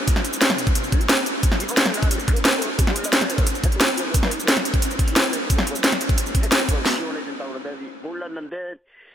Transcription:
0.08 kick, closed hi-hat, shaker
0.16 snare
0.25 closed hi-hat, shaker
0.33 shaker
0.41 snare, closed hi-hat, shaker
0.50 snare, closed hi-hat
0.58 closed hi-hat, shaker
0.67 kick, closed hi-hat
0.75 closed hi-hat, shaker
0.84 shaker
0.92 kick, closed hi-hat
1.01 closed hi-hat
1.09 snare, closed hi-hat, shaker
1.26 closed hi-hat, shaker
1.43 kick, closed hi-hat, shaker
1.52 snare
1.60 closed hi-hat, shaker
1.69 shaker
1.77 snare, closed hi-hat, shaker
1.86 snare, closed hi-hat
1.94 closed hi-hat, shaker
2.02 kick, closed hi-hat
2.11 closed hi-hat, shaker
2.19 shaker
2.28 kick, closed hi-hat
2.36 closed hi-hat
2.45 snare, closed hi-hat, shaker
2.62 closed hi-hat, shaker
2.79 kick, closed hi-hat, shaker
2.87 snare
2.96 closed hi-hat, shaker
3.04 shaker
3.13 snare, closed hi-hat, shaker
3.21 snare, closed hi-hat
3.30 closed hi-hat, shaker
3.38 kick, closed hi-hat
3.47 closed hi-hat, shaker
3.55 shaker
3.64 kick, closed hi-hat
3.72 closed hi-hat
3.81 snare, closed hi-hat, shaker
3.97 closed hi-hat, shaker
4.14 kick, closed hi-hat, shaker
4.23 snare
4.31 closed hi-hat, shaker
4.40 shaker
4.48 snare, closed hi-hat, shaker
4.57 snare, closed hi-hat
4.65 closed hi-hat, shaker
4.74 kick, closed hi-hat
4.82 closed hi-hat, shaker
4.91 shaker
4.99 kick, closed hi-hat
5.08 closed hi-hat
5.16 snare, closed hi-hat, shaker
5.33 closed hi-hat, shaker
5.50 kick, closed hi-hat, shaker
5.58 snare
5.67 closed hi-hat, shaker
5.75 shaker
5.84 snare, closed hi-hat, shaker
5.92 snare, closed hi-hat
6.01 closed hi-hat, shaker
6.09 kick, closed hi-hat
6.18 closed hi-hat, shaker
6.26 shaker
6.35 kick, closed hi-hat
6.43 closed hi-hat
6.52 snare, closed hi-hat, shaker
6.69 kick, closed hi-hat, shaker
6.86 snare

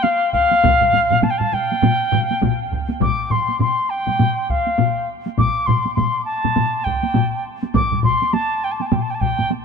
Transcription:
0.03 F5, taiko high
0.33 F5, taiko
0.52 taiko high
0.63 taiko, taiko low-mid, taiko mid, taiko high
0.81 taiko low-mid, taiko mid
0.93 taiko low-mid, taiko mid, taiko high
1.10 taiko low-mid, taiko mid, taiko high
1.23 A5, taiko low-mid, taiko mid, taiko high
1.30 G5
1.38 A5, taiko low-mid, taiko mid
1.52 G5, taiko low-mid, taiko mid
1.72 taiko high
1.82 taiko low-mid, taiko mid, taiko high
2.12 taiko low-mid, taiko mid
2.31 taiko high
2.42 taiko, taiko low-mid, taiko mid, taiko high
2.72 taiko
2.89 taiko high
3.00 D6, taiko, taiko low-mid, taiko mid, taiko high
3.30 C6, taiko low-mid, taiko mid
3.48 taiko high
3.59 C6, taiko low-mid, taiko mid, taiko high
3.90 G5
4.07 taiko low-mid, taiko mid, taiko high
4.19 taiko low-mid, taiko mid, taiko high
4.49 F5, taiko
4.67 taiko high
4.78 taiko low-mid, taiko mid, taiko high
5.26 taiko high
5.38 D6, taiko, taiko low-mid, taiko mid, taiko high
5.66 C6, taiko low-mid, taiko mid
5.85 taiko high
5.95 C6, taiko low-mid, taiko mid, taiko high
6.25 A5
6.45 taiko low-mid, taiko mid, taiko high
6.56 taiko low-mid, taiko mid, taiko high
6.84 G5, taiko
7.03 taiko high
7.15 taiko low-mid, taiko mid, taiko high
7.63 taiko high
7.74 D6, taiko, taiko low-mid, taiko mid, taiko high
7.92 taiko low-mid, taiko mid
8.03 C6, taiko low-mid, taiko mid
8.22 taiko high
8.33 A5, taiko high
8.64 G5
8.72 A5
8.80 G5, taiko high
8.87 A5
8.92 G5, taiko low-mid, taiko mid, taiko high
9.02 A5
9.10 G5
9.14 A5
9.21 G5, taiko, taiko low-mid, taiko mid
9.39 taiko low-mid, taiko mid, taiko high
9.51 taiko high

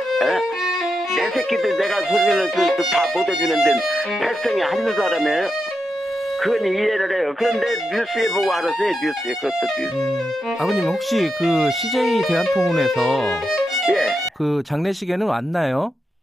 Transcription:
0.04 C5
0.29 A#4
0.55 F#4
0.81 F4
1.07 F#4
1.21 A#4
1.33 D#5
1.46 C#5
1.58 C5
1.70 C#5
1.83 D#5
2.06 F5
2.30 D#5
2.55 F4
2.68 C#5
2.80 F#5
2.92 F5
3.03 D#5
3.16 F5
3.28 F#5
3.53 F5
3.80 D#5
4.07 G#3
4.22 A#4
4.35 D#5
4.49 C#5
4.62 C5
4.75 C#5
4.88 D#5
5.15 F5
5.42 D#5
5.71 C#5
7.40 F5
7.54 C#5
7.66 F#5
7.80 F5
7.93 D#5
8.06 F5
8.18 F#5
8.43 G#5
8.68 A#5
8.93 G#5
9.17 F#5
9.44 F5
9.69 D#5
9.94 C#5
10.19 C5
10.44 A#3
10.57 A#4
10.69 D#5
10.82 C#5
10.93 C5
11.07 C#5
11.18 D#5
11.43 F5
11.70 F#5
11.97 A#4
12.23 D#5
12.46 C#5
12.71 C5
12.96 A#4
13.20 G#4
13.44 D#5
13.58 C#5
13.69 F#5
13.83 F5
13.94 D#5
14.07 F5
14.18 F#5

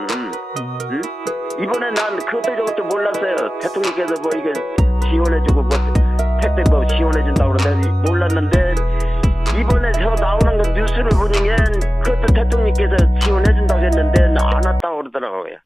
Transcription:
Already playing: F#4 B4 C#5 D#5 F#5 A#5 D#6
0.10 A#4, clap, closed hi-hat
0.33 B4, closed hi-hat
0.56 D#5, closed hi-hat
0.80 A#4, closed hi-hat
1.03 E4 E5 G#5, closed hi-hat
1.27 G#4 B4, closed hi-hat
1.50 closed hi-hat
1.74 E4, closed hi-hat
1.97 G#4, clap, closed hi-hat
2.20 E5, closed hi-hat
2.44 E4 E5, closed hi-hat
2.67 G#4 D#5, closed hi-hat
2.91 closed hi-hat
3.14 E4 B4, closed hi-hat
3.38 G#4, closed hi-hat
3.61 open hi-hat
3.84 E4, clap, closed hi-hat
4.08 G#4, closed hi-hat
4.16 closed hi-hat
4.24 closed hi-hat
4.31 C#5 E5, closed hi-hat
4.55 E4 B4, closed hi-hat
4.78 B1 F#5 A#5 D#6, kick, closed hi-hat
5.02 B4, closed hi-hat
5.25 closed hi-hat
5.48 B1 F#4, kick, closed hi-hat
5.72 B4, clap, closed hi-hat
5.95 B1 D#5, kick, closed hi-hat
6.19 A#4 E5, closed hi-hat
6.42 C#2 B4 D#5, closed hi-hat
6.54 B1
6.66 B1, kick, closed hi-hat
6.89 A#4 C#5, closed hi-hat
7.13 B4, closed hi-hat
7.36 F#2, kick, closed hi-hat
7.59 A#4, clap, closed hi-hat
7.83 B4, closed hi-hat
8.06 D#5, closed hi-hat
8.30 A#4, closed hi-hat
8.53 E1 E4 B4 E5 G#5, kick, closed hi-hat
8.76 G#4 B4, closed hi-hat
9.00 closed hi-hat
9.23 E1 E4, kick, closed hi-hat
9.47 B1 G#4, clap, closed hi-hat
9.70 E1 E5, kick, closed hi-hat
9.94 E4 E5, closed hi-hat
10.17 G#4 D#5, closed hi-hat
10.41 E1, kick, closed hi-hat
10.64 E4 B4, closed hi-hat
10.88 G#4, closed hi-hat
11.11 E1, kick, open hi-hat
11.34 E4, clap, closed hi-hat
11.58 E1 G#4, kick, closed hi-hat
11.66 closed hi-hat
11.74 closed hi-hat
11.81 C#5 E5, closed hi-hat
12.05 E4 B4, closed hi-hat
12.28 B1 B4 D#5 F#5 A#5, kick, closed hi-hat
12.52 B4, closed hi-hat
12.75 closed hi-hat
12.98 B1, kick, closed hi-hat
13.22 clap, closed hi-hat
13.45 B1, kick, closed hi-hat
13.69 E5, closed hi-hat
13.92 C#2 D#5, closed hi-hat
14.04 B1
14.16 B1, kick, closed hi-hat
14.39 C#5, closed hi-hat
14.52 cross-stick
14.63 closed hi-hat

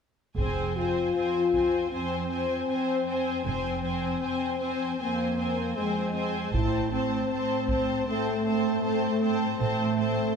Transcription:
0.37 F1 F2 C4 G#4 C5 G#5, taiko
0.77 C4 F4 C5 G#5
1.15 F2 C4 C5 G#5
1.53 C4 C5 G#5, taiko
1.92 F2 C4 C5 G#5
2.30 C4 C5 G#5
2.69 F2 C4 C5 G#5
3.07 C4 C5 G#5
3.45 F1 F2 C4 C5 G#5
3.84 C4 C5 G#5
4.21 F2 C4 C5 G#5
4.59 C4 C5 G#5
4.99 F2 A#3 C4 C5 G#5
5.38 C4 C5 G#5
5.76 F2 G#3 C4 C5 G#5
6.14 C4 C5 G#5
6.53 A1 A2 C4 E4 C5 A5, taiko
6.92 C4 C5 A5
7.30 A2 C4 C5 A5
7.68 C4 C5 A5, taiko
8.06 A2 A3 C4 C5 A5
8.46 C4 C5 A5
8.83 A2 C4 C5 A5
9.21 C4 C5 A5
9.59 A1 A2 A3 C4 C5 A5
9.97 C4 C5 A5

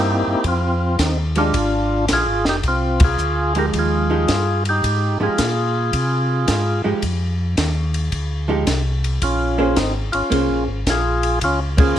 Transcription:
Already playing: G2 A#3 C4 D#4 E4 G4
0.27 G2
0.44 F2 C4 F4, kick, ride
0.99 D#2 C4 D#4, kick, snare, hi-hat pedal, ride
1.35 F3 G#3 D4 D#4 F4 G4, ride
1.54 G#1, kick, ride
2.08 A#1, kick, snare, hi-hat pedal, ride
2.13 F4 G#4
2.27 G#1
2.45 F1 D#4, snare
2.49 G4
2.63 C2, kick, ride
2.68 C4 F4
3.00 kick, ride
3.04 F4 G#4
3.18 D2, hi-hat pedal
3.55 F3 G#3 D#4 G4 A#4, ride
3.73 D#2, kick, ride
3.79 F4 G#4
4.10 F3 G#3 D#4 G4
4.28 G2, kick, snare, hi-hat pedal, ride
4.65 G4, ride
4.70 D#4
4.84 G#2, kick, ride
5.20 G#2 F3 G#3 D#4 F4 G4 G#4
5.38 A#2, kick, snare, hi-hat pedal, ride
5.93 C3, kick, ride
6.48 G#2, kick, snare, hi-hat pedal, ride
6.84 G#2 F3 G#3 D#4 G4
7.02 F2, kick, ride
7.57 D#2, kick, snare, hi-hat pedal, ride
7.94 ride
8.12 D2, kick, ride
8.48 F3 G#3 D#4 G4
8.67 C2, kick, snare, hi-hat pedal, ride
9.04 ride
9.22 A#1 C#4 F4, kick, ride
9.58 A#3 C#4 G#4 C5
9.76 G#1 C4 D#4, kick, snare, hi-hat pedal, ride
10.12 G#1 C#4 F4, ride
10.30 C2 A#3 C#4 G#4 C5, kick, ride
10.50 A#1
10.68 G#1
10.87 A#1 F4 G#4, kick, snare, hi-hat pedal, ride
11.23 ride
11.41 C#2 C#4 F4, kick, ride
11.77 A#3 C#4 F4 G#4 C5, kick, ride

